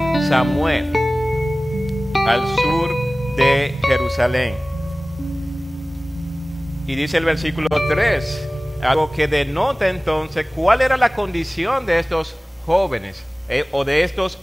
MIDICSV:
0, 0, Header, 1, 4, 480
1, 0, Start_track
1, 0, Key_signature, 2, "major"
1, 0, Tempo, 806452
1, 319, Time_signature, 4, 2, 24, 8
1, 1766, Tempo, 878477
1, 2726, Tempo, 946372
1, 3206, Tempo, 1006711
1, 3686, Tempo, 1083032
1, 4166, Tempo, 1125704
1, 6049, End_track
2, 0, Start_track
2, 0, Title_t, "Clean electric guitar"
2, 0, Program_c, 0, 27
2, 0, Note_on_c, 0, 64, 55
2, 86, Note_on_c, 0, 62, 63
2, 94, Note_off_c, 0, 64, 0
2, 563, Note_on_c, 0, 69, 61
2, 570, Note_off_c, 0, 62, 0
2, 1279, Note_off_c, 0, 69, 0
2, 1281, Note_on_c, 0, 67, 56
2, 1528, Note_off_c, 0, 67, 0
2, 1534, Note_on_c, 0, 71, 66
2, 2002, Note_off_c, 0, 71, 0
2, 2008, Note_on_c, 0, 71, 65
2, 2071, Note_off_c, 0, 71, 0
2, 2242, Note_on_c, 0, 73, 57
2, 3668, Note_off_c, 0, 73, 0
2, 4168, Note_on_c, 0, 74, 48
2, 5668, Note_off_c, 0, 74, 0
2, 6049, End_track
3, 0, Start_track
3, 0, Title_t, "Analog synth pad"
3, 0, Program_c, 1, 89
3, 0, Note_on_c, 1, 50, 70
3, 0, Note_on_c, 1, 54, 66
3, 0, Note_on_c, 1, 59, 70
3, 0, Note_on_c, 1, 66, 80
3, 296, Note_off_c, 1, 50, 0
3, 297, Note_off_c, 1, 54, 0
3, 297, Note_off_c, 1, 66, 0
3, 305, Note_off_c, 1, 59, 0
3, 6049, End_track
4, 0, Start_track
4, 0, Title_t, "Tine electric piano"
4, 0, Program_c, 2, 4
4, 0, Control_c, 2, 64, 127
4, 0, Note_on_c, 2, 43, 45
4, 0, Note_on_c, 2, 50, 40
4, 0, Note_on_c, 2, 54, 39
4, 0, Note_on_c, 2, 59, 41
4, 61, Note_off_c, 2, 59, 0
4, 77, Note_off_c, 2, 54, 0
4, 84, Note_on_c, 2, 54, 39
4, 295, Note_off_c, 2, 43, 0
4, 303, Note_off_c, 2, 50, 0
4, 312, Note_off_c, 2, 54, 0
4, 318, Note_on_c, 2, 40, 46
4, 326, Control_c, 2, 64, 0
4, 413, Control_c, 2, 64, 127
4, 552, Note_on_c, 2, 47, 36
4, 791, Note_on_c, 2, 50, 42
4, 1032, Note_on_c, 2, 55, 41
4, 1491, Note_off_c, 2, 47, 0
4, 1510, Note_off_c, 2, 50, 0
4, 1517, Note_on_c, 2, 50, 36
4, 1764, Note_on_c, 2, 47, 34
4, 1976, Note_off_c, 2, 55, 0
4, 1991, Note_off_c, 2, 50, 0
4, 1998, Note_on_c, 2, 50, 32
4, 2212, Note_off_c, 2, 40, 0
4, 2220, Note_off_c, 2, 47, 0
4, 2227, Note_off_c, 2, 50, 0
4, 2231, Note_on_c, 2, 40, 47
4, 2241, Control_c, 2, 64, 0
4, 2328, Control_c, 2, 64, 127
4, 2478, Note_on_c, 2, 49, 31
4, 2729, Note_on_c, 2, 52, 33
4, 2962, Note_on_c, 2, 61, 36
4, 3422, Note_off_c, 2, 49, 0
4, 3433, Note_off_c, 2, 52, 0
4, 3439, Note_on_c, 2, 52, 34
4, 3683, Note_on_c, 2, 49, 28
4, 3902, Note_off_c, 2, 61, 0
4, 3914, Note_off_c, 2, 52, 0
4, 3919, Note_on_c, 2, 52, 32
4, 4129, Note_on_c, 2, 38, 35
4, 4144, Note_on_c, 2, 45, 30
4, 4145, Note_off_c, 2, 40, 0
4, 4149, Note_off_c, 2, 49, 0
4, 4157, Note_off_c, 2, 52, 0
4, 4157, Note_on_c, 2, 50, 29
4, 4170, Control_c, 2, 64, 0
4, 4170, Note_on_c, 2, 49, 31
4, 4183, Note_on_c, 2, 66, 30
4, 4198, Note_on_c, 2, 69, 33
4, 4245, Control_c, 2, 64, 127
4, 5630, Note_off_c, 2, 38, 0
4, 5645, Note_off_c, 2, 45, 0
4, 5657, Note_off_c, 2, 50, 0
4, 5670, Note_off_c, 2, 49, 0
4, 5684, Note_off_c, 2, 66, 0
4, 5698, Note_off_c, 2, 69, 0
4, 6049, End_track
0, 0, End_of_file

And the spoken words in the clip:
Samuel, al sur de Jerusalén. Y dice el versículo 3, algo que denota entonces cuál era la condición de estos jóvenes eh, o de estos